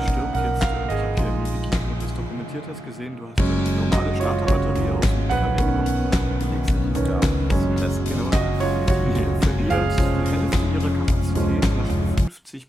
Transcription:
Already playing: B1 A#3 C#4 D#4 A#4 B4 F#5
0.08 kick, closed hi-hat
0.34 B1 A#4 F#5, closed hi-hat
0.61 A#4 F5, kick, snare, clap, closed hi-hat
0.89 G#1 G#4 D#5, closed hi-hat
1.17 A#1 G#3 D#4 F4, kick, closed hi-hat
1.45 closed hi-hat
1.73 A#1, kick, snare, clap, closed hi-hat
2.00 closed hi-hat
3.37 F#1 F#3 G#3 C#4, kick, crash
3.66 closed hi-hat
3.92 F#1 F#4 D#5, kick, snare, clap, closed hi-hat
4.20 F4 C#5, closed hi-hat
4.47 F#1 F#3 G#3 C#4 F#4 C#5, kick, closed hi-hat
4.75 closed hi-hat, floor tom
5.02 G#1, kick, snare, clap, closed hi-hat
5.29 A#1 B4 F#5, closed hi-hat, floor tom
5.58 B1 D#3 B3 C#4, kick, closed hi-hat
5.86 closed hi-hat
6.13 B1, kick, snare, clap, closed hi-hat
6.41 closed hi-hat
6.68 B1, kick, closed hi-hat
6.95 D#3 B3 C#4, closed hi-hat, floor tom
7.22 C#2, kick, snare, clap, closed hi-hat
7.50 F#1 F#3 G#3 C#4, kick, closed hi-hat, floor tom
7.78 closed hi-hat
8.06 closed hi-hat
8.32 F#1 F#4 D#5, kick, snare, clap, closed hi-hat
8.60 F4 C#5, closed hi-hat
8.88 F#1 F#4 C#5, kick, closed hi-hat
9.15 closed hi-hat, floor tom
9.42 F#1, kick, snare, clap, closed hi-hat
9.70 F#1 G#4 F5, closed hi-hat, floor tom
9.98 F1 F3 G#3 C#4, kick, closed hi-hat
10.26 closed hi-hat
10.53 F1, kick, snare, clap, closed hi-hat
10.80 closed hi-hat
11.08 F1, kick, closed hi-hat
11.35 F3 G#3 C#4, closed hi-hat, floor tom
11.62 G#1, kick, snare, clap, closed hi-hat
11.90 F1, closed hi-hat, floor tom
12.17 F#1 F#3, kick, closed hi-hat

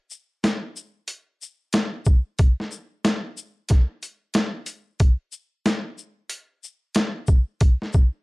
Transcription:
0.10 shaker
0.44 snare, closed hi-hat
0.76 shaker
1.08 closed hi-hat
1.42 shaker
1.73 snare, closed hi-hat
2.05 kick, shaker
2.39 kick, closed hi-hat
2.60 snare
2.71 shaker
3.05 snare, closed hi-hat
3.37 shaker
3.69 kick, snare, closed hi-hat
4.03 closed hi-hat, shaker
4.34 snare, closed hi-hat
4.66 closed hi-hat, shaker
5.00 kick, closed hi-hat
5.32 shaker
5.66 snare, closed hi-hat
5.98 shaker
6.30 closed hi-hat
6.64 shaker
6.95 snare, closed hi-hat
7.27 kick, shaker
7.61 kick, closed hi-hat
7.82 snare
7.93 kick, shaker

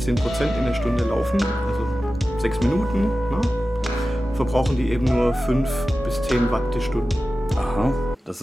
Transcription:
Already playing: G#1 B2 G#3 B3 D4 B4
0.15 A1 A2 G#3 C#4, kick, closed hi-hat, crash
0.19 A4 E5
0.27 B4
0.80 D5
0.99 B1 C#5, kick, closed hi-hat
1.38 B1 A2 G#3 C#4 B4, finger snap, closed hi-hat
1.43 B4
2.02 G#4
2.21 G#1 A4, kick, closed hi-hat
2.60 A1 A2 G#3 C#4, kick, closed hi-hat
2.64 B4
3.43 A1, kick, closed hi-hat
3.82 A2 G#3 B3, closed hi-hat
3.86 B4, finger snap
3.92 C#4
4.66 kick, closed hi-hat
5.03 E3 B3, kick, closed hi-hat
5.07 E1 D4 G4 E5
5.15 G#4
5.33 F#5
5.42 E5
5.51 D5
5.61 E5
5.69 D5
5.88 F#1 C#5, kick, closed hi-hat
6.27 F#1 E3 B3 D4, closed hi-hat
6.31 F#4 B4, finger snap
6.93 G#4
7.06 G#4
7.11 D#1 A4, kick, closed hi-hat
7.50 E1 E3 B3 D4, kick, closed hi-hat
7.54 G#4 B4

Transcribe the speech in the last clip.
10 Prozent in der Stunde laufen, also 6 Minuten, ne, verbrauchen die eben nur 5 bis 10 Watt die Stunde. Aha, das